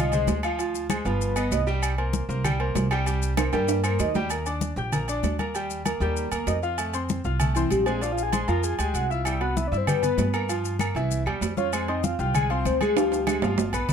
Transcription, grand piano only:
Already playing: F4 F5
0.13 G#3 G#4 C5
0.44 F3 F4 F5
0.59 F3 F4 F5
0.90 G#3 G#4 C5
1.05 F3 F4 F5
1.36 B3 B4 D#5
1.67 G3 G4 G5
1.98 A#3 A#4 C5
2.29 A#3 A#4 C5
2.44 G3 G4 G5
2.60 A#3 A#4 C5
2.91 G3 G4 G5
3.06 G3 G4 G5
3.37 A#3 A#4 C5
3.53 G3 G4 G5
3.84 A#3 A#4 C5
4.16 G3 G4 G5
4.31 A#3 A#4 A#5
4.46 D4 D5 D6
4.77 G4 G5 G6
4.93 A#3 A#4 A#5
5.09 D4 D5 D6
5.39 A#3 A#4 A#5
5.55 G3 G4 G5
5.86 A#3 A#4 A#5
6.02 G3 G4 G5
6.32 A#3 A#4 A#5
6.63 F4 F5 F6
6.78 A3 A4 A5
6.94 C4 C5 C6
7.25 F4 F5 F6
7.41 A3 A4 A5
7.56 C4 C5 C6
7.87 G#3 G#4 G#5
8.02 F3 F4 F5
8.33 G#3 G#4 G#5
8.48 F3 F4 F5
8.79 G#3 G#4 G#5
9.10 E4 E5 E6
9.26 G3 G4 G5
9.41 B3 B4 B5
9.72 E4 E5 E6
9.87 G3 G4 G5
10.03 B3 B4 B5
10.33 A#3 A#4 A#5
10.49 F3 F4 F5
10.80 A#3 A#4 A#5
10.96 E3 E4 E5
11.26 G3 G4 G5
11.57 F4 F5 F6
11.73 G#3 G#4 G#5
11.88 C4 C5 C6
12.20 F4 F5 F6
12.35 G#3 G#4 G#5
12.50 C4 C5 C6
12.81 G#3 G#4 G#5
12.97 F3 F4 F5
13.28 G#3 G#4 G#5
13.43 F3 F4 F5
13.74 B3 B4 B5

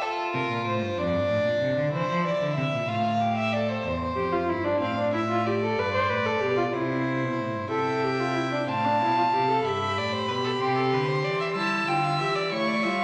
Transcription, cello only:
0.34 C3
0.50 A#2
0.66 A2
0.82 G2
0.98 F2
1.13 G2
1.29 A2
1.45 A#2
1.61 C3
1.77 D3
1.93 E3
2.09 F3
2.24 E3
2.41 D3
2.57 C3
2.73 A#2
2.89 A2
3.85 E2
4.17 F2
4.49 G2
4.81 A2
5.78 G2
6.10 A2
6.42 B2
6.75 C3
7.23 B2
7.40 A2
7.56 G2
7.72 C3
8.69 A2
9.01 B2
9.33 C3
9.65 G2
9.97 A2
10.29 B2
10.61 C3
10.93 D3
11.24 E3
11.55 G3
11.87 D3
12.19 E3
12.52 A3
12.84 G3

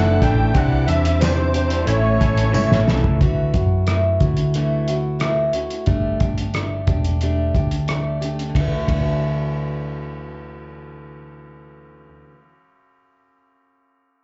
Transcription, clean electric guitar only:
Already playing: A2 D3 A3 D4 E4
0.21 D3 A3 D4 E4
0.37 A3 D4 E4
0.54 C3 E3 G3 D4 E4
0.86 E3 G3 D4 E4
1.19 C3 E3 G3 D4 E4
1.35 G3 D4 E4
1.52 muted clean electric guitar stroke
1.68 G3 D4 E4
1.84 A2 E3 A3 C#4 E4
2.02 A3 C#4 E4
2.18 E3 A3 C#4 E4
2.51 A2 E3 A3 C#4 E4
2.86 E3 A3 C#4 E4
3.02 A3 C#4 E4

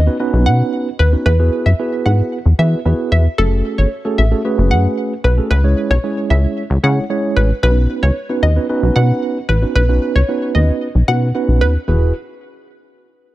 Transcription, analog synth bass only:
0.33 B1
0.46 B2
1.00 D#2
1.26 E2
1.66 F#2
2.06 G#2
2.46 E2
2.59 E3
2.85 E2
3.12 E2
3.38 F#1
3.78 G#1
4.18 A1
4.58 F#1
4.71 F#2
5.24 B1
5.51 C#2
5.90 B1
6.30 C#2
6.70 C#2
6.84 C#3
7.36 A1
7.63 B1
8.03 C#2
8.43 D#2
8.83 B1
8.96 B2
9.49 A1
9.75 B1
10.15 C#2
10.55 D#2
10.95 B1
11.08 B2
11.48 B1
11.61 D#2
11.88 E1

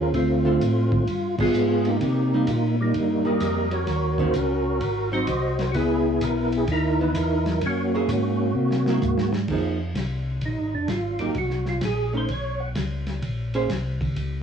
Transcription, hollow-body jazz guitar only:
Already playing: A#3 C#4 G#4 C5
0.45 D3 A3 C4 F4
1.40 G3 B3 F4 G#4
2.34 G3 A#3 D#4
3.25 G3 A#3 D#4
4.19 D#3 A#3 C#4 F#4
5.12 F#3 C4 D#4
7.01 E3 B3
7.95 F#3 A#3 E4 G#4
8.88 G#3 A#3 E4
9.50 F3 A#3 D#4 G#4
11.20 F#3 A#3 D#4
12.13 A3 C#4 D#4
13.55 A#3 C#4 G#4 C5

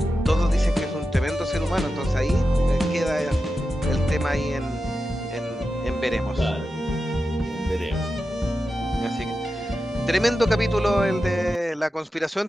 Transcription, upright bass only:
0.00 D#1
0.26 F#1
0.77 F#2
1.02 F#1
1.53 F#1
1.79 A1
2.04 G1
2.30 F1
2.81 F2
3.06 D#2
3.32 F2
3.57 muted upright bass stroke
3.69 F1
3.82 F1
4.08 A1
4.33 A#1
4.84 A#2
5.10 A#1
5.61 A#1
5.87 D2
6.12 C2
6.38 D#2
6.89 D#3
7.14 D#2
7.40 D#3
7.65 D#2
7.91 D#2
8.17 A1
8.42 A#1
8.93 A#2
9.19 A#1
9.70 A#1
9.95 C2
10.20 A1
10.46 A1
10.97 A2
11.22 G2
11.48 A2

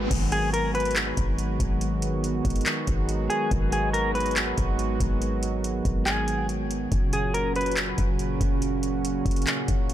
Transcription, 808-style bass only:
0.11 G#1
1.17 G#1
1.60 G#1
2.45 G#1
2.88 G#1
3.51 G#1
4.58 G#1
5.00 G#1
5.85 G#1
6.92 F#1
7.98 F#1
8.41 F#1
9.26 F#1
9.68 F#1

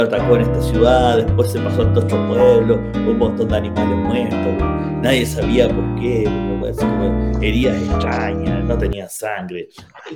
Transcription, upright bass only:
0.17 C2
1.01 G2
1.28 G2
1.83 G2
2.38 A#1
3.22 F2
3.50 F2
4.04 F2
4.59 D#2
5.42 A#1
5.69 A#1
6.25 A#1
6.80 B1
7.63 F2
7.91 E2
8.46 B1

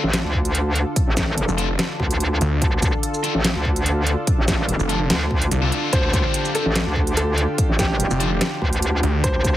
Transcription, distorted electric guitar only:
1.58 D4 F4 A4
3.24 D4 F4 A4
4.89 D4 F4 A4
5.62 D4 F4 A4
6.55 D4 F4 A4
8.20 D4 F4 A4

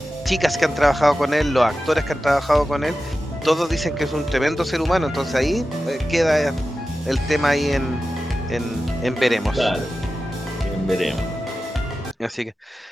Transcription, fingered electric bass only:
Already playing: G1
0.26 F1
0.69 D2
1.12 F2
1.41 F1
1.69 F1
2.27 C2
2.56 D2
2.98 C2
3.42 D3
3.71 D2
3.99 D2
4.57 D2
4.86 E2
5.29 D2
5.72 E3
6.00 E2
6.29 E2
6.87 E2
7.16 E2
7.59 E2
8.74 E2
9.45 A1
9.90 A1
11.05 A1
11.76 F1

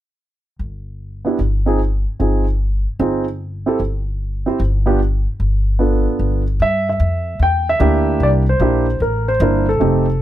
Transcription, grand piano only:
1.25 B3 D4 E4 G4
1.66 C4 D#4 F4 G#4
2.19 C4 D#4 F4 G#4
3.00 C4 D#4 F4 G#4
3.66 C4 E4 G4 A4
4.46 C4 E4 G4 C5
4.86 B3 D4 F4 G4
5.79 B3 D4 F4 A4
6.62 E5
6.89 E5
7.43 G5
7.69 E5
7.80 A#3 D4 E4 G4
8.23 D5
8.49 C5
8.60 A#3 D4 E4 G4
9.02 A#4
9.28 C5
9.41 A#3 D4 E4 A#4
9.69 A4
9.80 A3 C4 D#4 G4

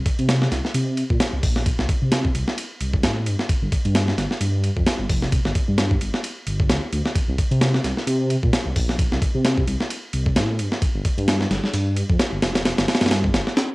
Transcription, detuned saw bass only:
0.19 C3
0.52 C2
0.74 C3
1.10 A#2
1.33 C2
1.43 A#1
1.79 C2
2.02 C3
2.35 C2
2.81 C2
3.04 A2
3.26 G2
3.49 G1
3.62 G1
3.85 G2
4.18 G1
4.41 G2
4.77 F2
4.99 G1
5.10 F1
5.45 G1
5.68 G2
6.01 G1
6.47 G1
6.69 D2
6.93 D2
7.16 C2
7.28 C2
7.51 C3
7.84 C2
8.07 C3
8.43 A#2
8.66 C2
8.76 A#1
9.12 C2
9.35 C3
9.67 C2
10.13 C2
10.36 A2
10.59 G2
10.82 G1
10.95 G1
11.18 G2
11.51 G1
11.73 G2
12.10 F2
12.32 G1
12.43 F1
12.79 G1
13.01 G2
13.34 G1

